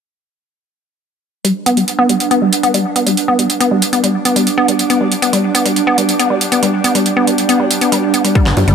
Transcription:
1.45 synth arpeggio sound G3, analog synth pad G3, ambient pad D4, closed hi-hat
1.66 synth arpeggio sound B3, closed hi-hat
1.76 synth arpeggio sound G3, analog synth pad G4, closed hi-hat
1.88 analog synth pad D5, closed hi-hat
1.99 synth arpeggio sound B3
2.09 synth arpeggio sound G3, closed hi-hat
2.20 closed hi-hat
2.31 synth arpeggio sound B3, closed hi-hat
2.42 synth arpeggio sound G3
2.53 closed hi-hat
2.63 synth arpeggio sound B3, closed hi-hat
2.74 synth arpeggio sound G3, closed hi-hat
2.93 synth arpeggio sound B3, analog synth pad D6, closed hi-hat
3.07 synth arpeggio sound G3, closed hi-hat
3.17 closed hi-hat
3.28 synth arpeggio sound B3
3.39 synth arpeggio sound G3, closed hi-hat
3.50 closed hi-hat
3.60 synth arpeggio sound B3, closed hi-hat
3.71 synth arpeggio sound G3
3.82 closed hi-hat
3.93 synth arpeggio sound B3, closed hi-hat
4.04 synth arpeggio sound G3, closed hi-hat
4.25 synth arpeggio sound B3, closed hi-hat
4.36 synth arpeggio sound G3, closed hi-hat
4.47 closed hi-hat
4.58 synth arpeggio sound B3
4.68 synth arpeggio sound G3, closed hi-hat
4.79 closed hi-hat
4.90 synth arpeggio sound B3, closed hi-hat
5.01 synth arpeggio sound G3
5.12 closed hi-hat
5.22 synth arpeggio sound B3, closed hi-hat
5.33 synth arpeggio sound G3, closed hi-hat
5.55 synth arpeggio sound B3, closed hi-hat
5.66 synth arpeggio sound G3, closed hi-hat
5.76 closed hi-hat
5.87 synth arpeggio sound B3
5.98 synth arpeggio sound G3, closed hi-hat
6.09 closed hi-hat
6.19 synth arpeggio sound B3, closed hi-hat
6.30 synth arpeggio sound G3
6.41 closed hi-hat
6.52 synth arpeggio sound B3, closed hi-hat
6.63 synth arpeggio sound G3, closed hi-hat
6.84 synth arpeggio sound B3, closed hi-hat
6.95 synth arpeggio sound G3, closed hi-hat
7.06 closed hi-hat
7.17 synth arpeggio sound B3
7.27 synth arpeggio sound G3, closed hi-hat
7.38 closed hi-hat
7.49 synth arpeggio sound B3, closed hi-hat
7.60 synth arpeggio sound G3
7.71 closed hi-hat
7.81 synth arpeggio sound B3, closed hi-hat
7.92 synth arpeggio sound G3, closed hi-hat
8.14 synth arpeggio sound B3, closed hi-hat
8.25 synth arpeggio sound G3, closed hi-hat
8.35 synth arpeggio sound G3, kick, closed hi-hat
8.46 analog synth bass G1, synth arpeggio sound B3, clap
8.57 analog synth bass G2, synth arpeggio sound G3, closed hi-hat, high bongo
8.68 analog synth bass G1, synth arpeggio sound G3, closed hi-hat

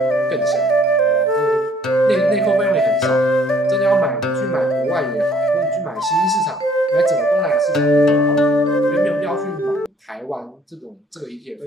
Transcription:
Already playing: guzheng C3 D3, xiao E5
0.10 xiao D5, vibraphone D5
0.38 xiao D5, vibraphone E5
0.42 vibraphone D5
0.52 xiao E5 G5, vibraphone E5
0.66 xiao D5, vibraphone D5 E5
0.84 vibraphone D5, xiao D5
0.99 xiao C5
1.26 vibraphone A4, xiao A4
1.84 guzheng C3, vibraphone C5, xiao C5
2.14 vibraphone D5, xiao D5
2.29 vibraphone E5, xiao E5
2.45 vibraphone D5, xiao D5
2.59 vibraphone D5, xiao D5
2.74 vibraphone E5, xiao E5
3.02 guzheng C3, vibraphone C5, xiao C5
3.49 vibraphone D5, xiao D5
3.65 vibraphone D5, xiao D5
4.22 guzheng C3, vibraphone C5
4.28 xiao C5, vibraphone C5
4.39 vibraphone C5
4.48 vibraphone C5
4.55 vibraphone C5, xiao C5
4.62 vibraphone C5
4.70 vibraphone C5, xiao E5
4.84 vibraphone D5, xiao D5
5.18 xiao D5
5.32 xiao E5
5.43 vibraphone D5
5.48 xiao D5
5.57 vibraphone E5
5.62 xiao E5
5.96 xiao C6
6.02 vibraphone A5, xiao A5
6.60 vibraphone C5, xiao C5
6.89 vibraphone C5, xiao C5
7.03 vibraphone E5, xiao E5
7.18 vibraphone D5, xiao D5
7.47 vibraphone D5, xiao D5
7.59 xiao D5
7.64 xiao C5
7.75 guzheng D3, vibraphone D5, xiao D5
8.07 guzheng A3
8.37 guzheng D4
8.66 xiao C5, vibraphone C5
8.83 xiao C5, vibraphone C5
8.97 xiao D5, vibraphone D5
9.29 vibraphone G4, xiao G4
9.59 vibraphone G4, xiao G4
9.75 vibraphone A4, xiao A4

